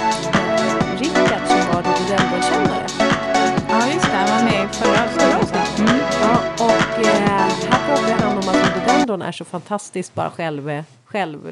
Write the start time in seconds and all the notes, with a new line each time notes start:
Already playing: C#3 E3 F#3 A3 E4
0.00 A1 A3 E4 F#4 C#5 A5
0.11 open hi-hat, shaker
0.23 closed hi-hat, shaker
0.34 A1 A3 E4 F#4 C#5 E5, kick, clap, closed hi-hat, shaker
0.58 open hi-hat, shaker
0.69 closed hi-hat, shaker
0.80 B1 B2 D3 B3 D4 F#4 D5 F#5, kick, closed hi-hat, shaker
1.04 open hi-hat, shaker
1.15 B1 B3 D4 F#4 D5 E5, closed hi-hat, shaker
1.27 kick, clap, closed hi-hat, shaker
1.38 closed hi-hat
1.50 B1 B3 D4 F#4 D5 F#5, open hi-hat, shaker
1.61 closed hi-hat, shaker
1.73 kick, closed hi-hat, shaker
1.84 B1 B3 D4 F#4 D5 A5, closed hi-hat
1.96 open hi-hat, shaker
2.07 closed hi-hat, shaker
2.19 B1 B3 D4 F#4 D5 F#5, kick, clap, closed hi-hat, shaker
2.42 open hi-hat, shaker
2.54 closed hi-hat, shaker
2.65 F#1 A2 C#3 A3 C#4 F#4 C#5 F#5, kick, closed hi-hat, shaker
2.88 open hi-hat, shaker
3.00 F#1 A3 C#4 F#4 C#5 E5, closed hi-hat, shaker
3.11 kick, clap, closed hi-hat, shaker
3.23 closed hi-hat
3.34 F#1 A3 C#4 F#4 C#5 F#5, open hi-hat, shaker
3.46 closed hi-hat, shaker
3.57 kick, closed hi-hat, shaker
3.69 F#1 A3 C#4 F#4 C#5 A5, closed hi-hat
3.81 open hi-hat, shaker
3.92 closed hi-hat, shaker
4.04 F#1 A3 C#4 F#4 C#5 F#5, kick, clap, closed hi-hat, shaker
4.27 open hi-hat, shaker
4.38 closed hi-hat, shaker
4.50 C#2 C#3 E3 G#3 B3 E4 G#4 C#5 E5, kick, closed hi-hat, shaker
4.73 open hi-hat, shaker
4.84 C#2 B3 E4 G#4 C#5 E5, closed hi-hat, shaker
4.96 kick, clap, closed hi-hat, shaker
5.08 closed hi-hat
5.19 C#2 B3 E4 G#4 C#5 E5, open hi-hat, shaker
5.31 closed hi-hat, shaker
5.42 kick, closed hi-hat, shaker
5.54 C#2 B3 E4 G#4 C#5 G#5, closed hi-hat
5.65 open hi-hat, shaker
5.77 closed hi-hat, shaker
5.88 C#2 B3 E4 G#4 C#5 E5, kick, clap, closed hi-hat, shaker
6.11 open hi-hat, shaker
6.23 closed hi-hat, shaker
6.34 A1 F#3 A3 E4 F#4 C#5 E5, kick, closed hi-hat, shaker
6.58 open hi-hat, shaker
6.69 A1 A3 E4 F#4 C#5 E5, closed hi-hat, shaker
6.80 kick, clap, closed hi-hat, shaker
6.92 closed hi-hat
7.04 A1 A3 E4 F#4 C#5 E5, open hi-hat, shaker
7.15 closed hi-hat, shaker
7.27 kick, closed hi-hat, shaker
7.38 A1 A3 E4 F#4 C#5 A5, closed hi-hat
7.50 open hi-hat, shaker
7.61 closed hi-hat, shaker
7.73 A1 A3 E4 F#4 C#5 E5, kick, clap, closed hi-hat, shaker
7.96 open hi-hat, shaker
8.07 closed hi-hat, shaker
8.19 B1 B2 D3 F#3 B3 D4 F#4 D5 F#5, kick, closed hi-hat, shaker
8.31 closed hi-hat
8.42 open hi-hat, shaker
8.54 B1 B3 D4 F#4 D5 E5, closed hi-hat, shaker
8.65 kick, clap, closed hi-hat, shaker
8.77 closed hi-hat
8.88 B1 B3 D4 F#4 D5 F#5, open hi-hat, shaker
9.00 closed hi-hat, shaker